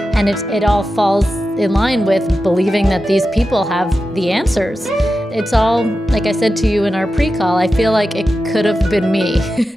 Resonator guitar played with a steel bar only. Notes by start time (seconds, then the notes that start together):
Already playing: E5
0.16 B4
0.33 E4
2.67 G5
2.85 E5
3.04 D5
3.23 E5
3.40 G#5
4.85 D5
5.39 B4
5.58 A4
5.77 C#5
8.66 E5
8.85 B4
9.02 E5
9.21 B4
9.39 E5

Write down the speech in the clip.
And it, it all falls in line with believing that these people have the answers. It's all, like I said to you in our pre call, I feel like it could have been me.